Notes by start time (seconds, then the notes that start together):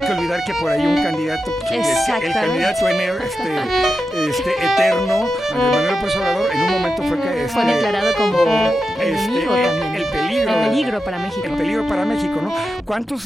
0.03 F#5
0.18 A#4
0.34 F#5
0.50 A#4
0.66 E5
0.79 D4
0.97 F#5
1.14 B4
1.29 F#5
1.46 B4
1.63 E5
1.77 E4
1.96 G5
2.11 B4
2.27 G5
2.43 B4
2.59 F#5
2.74 E5
2.90 D5
3.05 C#5
3.20 B4
3.35 A4
3.51 G4
3.66 F#4
3.84 D#5
3.99 B4
4.13 D#5
4.30 B4
4.45 C5
4.59 G4
4.77 E5
4.92 B4
5.08 E5
5.24 B4
5.41 D5
5.55 B3
5.73 D5
5.90 G4
6.06 D5
6.22 G4
6.37 C#5
6.52 A4
6.68 F#4
6.84 E4
7.01 D4
7.18 C#4
7.35 B3
7.51 A#3
7.68 D5
7.84 G#4
8.01 D5
8.17 G#4
8.34 C5
8.47 A3
8.65 C#5
8.82 A4
8.98 C#5
9.14 A4
9.31 B4
9.47 B3
9.64 D5
9.81 G4
9.98 D5
10.14 G4
10.32 C#5
10.48 A3
10.66 C#5
10.82 G4
10.99 C#5
11.16 G4
11.32 B4
11.48 D4
12.49 E4
12.64 F#4